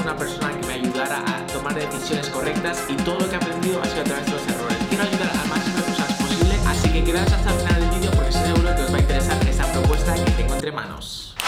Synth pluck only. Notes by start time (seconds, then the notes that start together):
0.09 F4
0.20 F4
0.31 F4
0.41 E4 G#4 C5 E5
0.52 F4
0.63 C4 F4 G#4 C5
0.73 F4
0.84 F4
0.95 F4 G#4 C5 F5
1.06 F4
1.16 F4
1.27 E4 G#4 C5 E5
1.38 F4
1.48 F4 G#4 C5 F5
1.59 F4
1.70 F4
1.81 F4 G#4 C5 F5
1.91 F4
2.02 F4
2.13 F4
2.23 F4 G#4 C5 F5
2.34 F4
2.45 G4 G#4 C5 G5
2.55 F4
2.66 F4
2.77 E4 G#4 C5 E5
2.88 F4
2.98 G#4 C5 F5 G#5
3.09 C5
3.20 C5
3.31 C5
3.41 G#4 C5 F5 G#5
3.52 C5
3.63 C5
3.73 C5
3.84 G#4 C5 F5 G#5
3.95 C5
4.06 C5
4.16 C5
4.27 G#4 C5 F5 G#5
4.38 C5
4.49 C5
4.59 C5
4.70 G#4 C5 F5 G#5
4.81 C5
4.91 C5
5.02 C5
5.13 G#4 C5 F5 G#5
5.23 C5
5.34 C5
5.45 C5
5.56 G#4 C5 F5 G#5
5.66 C5
5.77 G#4 C5 F5 G#5
5.88 C5
5.98 G#4 C5 F5 G#5
6.09 C5
6.20 G#4 C5 F5 G#5
6.31 C5
6.42 F4 G#4 C5 F5
6.52 F4
6.63 F4
6.74 F4
6.84 F4 G#4 C5 F5
6.95 F4
7.06 F4
7.17 F4
7.27 E4 G#4 C5 E5
7.38 F4
7.49 C4 F4 G#4 C5
7.59 F4
7.70 F4
7.81 F4 G#4 C5 F5
7.92 F4
8.02 F4
8.13 E4 G#4 C5 E5
8.23 F4
8.34 F4 G#4 C5 F5
8.45 F4
8.56 F4
8.66 F4 G#4 C5 F5
8.77 F4
8.88 F4
8.98 F4
9.09 F4 G#4 C5 F5
9.20 F4
9.31 G4 G#4 C5 G5
9.41 F4
9.52 F4
9.63 E4 G#4 C5 E5
9.73 F4
9.84 G#4 C5 F5 G#5
9.95 C5
10.06 C5
10.16 C5
10.27 G#4 C5 F5 G#5
10.38 C5
10.49 C5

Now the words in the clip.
una persona que me ayudara a tomar decisiones correctas y todo lo que he aprendido ha sido a través de los errores. Quiero ayudar al máximo de personas posible, así que quedaos hasta el final del vídeo porque estoy seguro que os va a interesar esta propuesta que tengo entre manos.